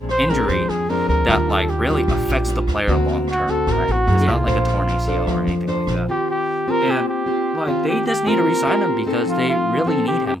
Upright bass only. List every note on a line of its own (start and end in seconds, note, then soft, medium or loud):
0.00 0.45 A#1 loud
0.49 0.67 F2 medium
0.69 1.06 F2 medium
1.09 1.27 D2 medium
1.28 2.04 D#2 loud
2.08 2.27 A#1 medium
2.28 2.65 A#1 medium
2.67 2.86 D#2 medium
2.88 3.64 D2 loud
3.67 3.86 A1 medium
3.88 4.07 A1 medium
4.07 4.26 F#2 loud
4.27 4.46 C2 medium
4.47 5.23 A#1 loud
5.27 5.46 F2 medium
5.47 5.84 F2 medium
5.87 6.06 A#1 medium